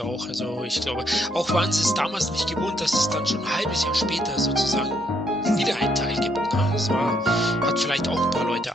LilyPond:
<<
  \new Staff \with { instrumentName = "Grand piano" } { \time 2/4 \key aes \major \tempo 4 = 83 aes''8 <ees' ees''>16 <aes' aes''>8 <g' g''>16 <aes' aes''>16 <c'' c'''>16 | <ees'' c''' ees'''>8 <c'' c'''>8. <ces'' ces'''>16 <bes' bes''>8 | <c'' c'''>16 <des'' des'''>8 <c'' c'''>16 <bes' bes''>16 <c'' c'''>16 <bes' bes''>16 <aes' f'' aes''>16~ | <aes' f'' aes''>16 <g' g''>16 <aes' aes''>16 <bes' bes''>8 <aes' aes''>16 <f' f''>16 <g' g''>16 |
<aes' f'' aes''>8 <f' f''>16 <bes' bes''>8 <aes' aes''>16 <bes' bes''>16 <des'' des'''>16 | \key bes \minor <f'' des''' f'''>8 <des'' des'''>8. <c'' c'''>16 <bes' bes''>8 | }
  \new Staff \with { instrumentName = "Grand piano" } { \clef bass \time 2/4 \key aes \major <aes,, aes,>8 <aes c'>8 <ees, ees>8 <aes c' ees'>8 | <aes,, aes,>8 <ges aes ees'>8 <ees, ees>8 <ges aes ees'>8 | <aes,, aes,>8 <ges aes ees'>8 <ees, ees>8 <ges aes ees'>8 | <des, des>8 <f aes des'>8 <aes,, aes,>8 <f aes des'>8 |
<des, des>8 <f aes des'>8 <aes,, aes,>8 <f aes des'>8 | \key bes \minor <bes,, bes,>8 <f bes des'>8 <f,, f,>8 <f bes des'>8 | }
>>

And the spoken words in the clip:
auch. Also ich glaube, auch waren sie es damals nicht gewohnt, dass es dann schon ein halbes Jahr später sozusagen wieder einen Teil gibt. Ne? Das war, Mhm. hat vielleicht auch ein paar Leute